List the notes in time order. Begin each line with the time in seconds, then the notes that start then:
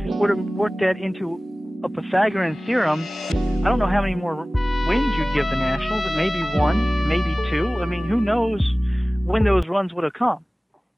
0.05 F#3 A3 B3
0.10 D4 F#4
1.70 reverse cymbal
3.29 E1 E3 G3 B3
3.34 D4 F#4
3.73 B4
4.54 E1 B4
4.94 A4
5.20 D5
5.37 E5
5.78 E5
6.16 D5
6.42 A5
6.54 B1 F#3 A3 B3
6.59 D4 F4 D5
6.67 F#4 B5
7.38 A4
8.60 B1
9.41 B1 A4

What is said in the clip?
were to work that into a Pythagorean theorem, I don't know how many more wins you'd give the Nationals. It may be one, it may be two. I mean, who knows when those runs would have come?